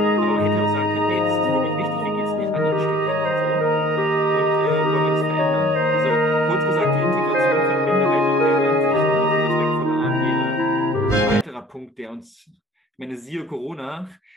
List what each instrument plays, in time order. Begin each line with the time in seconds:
Already playing: harp G#2 D#3 A#3 D#4 A#4 D#5, french horn section G#3, clarinet G#4, oboe D#5, flute section A#5
0.04 harp G#5
0.18 clarinet F4, harp A#4
0.38 harp G#2, clarinet D#4, oboe D#5, flute section A#5
0.57 harp D#4
0.75 harp A#4
0.93 french horn section G#3, harp D#5
1.09 french horn section F3, harp G#5
1.29 harp A#4
1.45 harp D#3, french horn section C4
1.64 french horn section A#3, harp D#4
1.83 harp A#4
2.02 french horn section G#3, harp D#5
2.20 harp G#5
2.37 french horn section G3, harp A#4
2.54 french horn section D#3, harp D#3, clarinet A#4, oboe D#5, flute section A#5
2.73 harp D#4, clarinet G4
2.90 harp A#4
3.08 clarinet C#5, harp D#5
3.25 clarinet C5, harp G5
3.44 harp A#4
3.61 harp A#3, clarinet A#4, oboe D#5, flute section A#5
3.80 harp D#4
3.97 clarinet G4, harp A#4
4.15 harp D#5
4.33 harp G5
4.51 harp A#4
4.67 harp D#3, clarinet A#4, oboe D#5, flute section A#5
4.85 harp D#4, clarinet G4
5.04 harp A#4
5.22 harp D#5, clarinet D#5, oboe D#5, flute section A#5
5.39 clarinet C#5, harp G5
5.57 harp A#4
5.75 harp A#3, clarinet C5
5.93 harp D#4
6.10 clarinet A#4, harp A#4
6.30 harp D#5
6.47 harp G5
6.65 harp A#4
6.81 harp C#3, french horn section C#3, clarinet G#4, oboe D#5, flute section G#5
6.98 harp D#4, clarinet F4
7.19 harp C#5
7.34 clarinet C5, harp D#5
7.52 clarinet A#4, harp G#5
7.71 harp C#5
7.86 harp G#3, clarinet G#4, oboe D#5, flute section G#5
8.06 harp D#4, clarinet F4
8.24 harp C#5
8.40 clarinet A#4, harp D#5
8.59 clarinet G#4, harp G#5
8.78 harp C#5
8.94 french horn section D#3, harp D#3, clarinet G4, oboe D#5, flute section A#5
9.13 harp A#3
9.30 clarinet G4, harp A#4
9.48 clarinet F4, harp G4
9.67 harp G5
9.84 clarinet D#4, harp A#4
10.01 harp C3, french horn section C3, clarinet E4, oboe G5, flute section A#5
10.21 harp C4
10.40 harp A#4
10.57 clarinet E4, harp C5
10.76 harp G5
10.94 harp G#2 A#4, clarinet G4
10.99 harp C4
11.03 harp F4
11.08 double bass section G#1, cello section G#2, viola section C4, harp G#4, violin section F5
11.12 clarinet C5, violin section G#5
11.27 double bass section G#1, viola section C4, clarinet A#4, violin section F5 G#5
11.31 cello section G#2